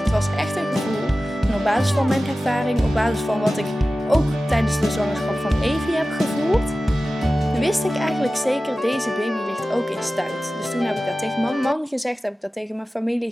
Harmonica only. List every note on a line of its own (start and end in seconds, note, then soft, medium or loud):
0.00 0.77 D5 loud
0.76 1.74 E5 loud
1.77 2.10 D5 medium
4.50 4.81 D5 loud
4.82 5.16 E5 loud
5.16 6.22 D5 loud
6.20 7.25 E5 loud
7.24 7.56 F#5 loud
7.89 8.12 E5 loud
8.11 8.37 F#5 medium
8.36 8.46 D5 medium
8.44 8.77 E5 medium
8.78 9.32 D5 loud
9.32 9.65 C#5 loud
9.63 9.96 C5 medium
9.97 10.06 E4 medium
9.97 10.03 A4 medium
9.97 10.68 C5 loud
10.66 10.84 E5 loud
10.83 11.54 G5 loud
11.52 11.72 D5 loud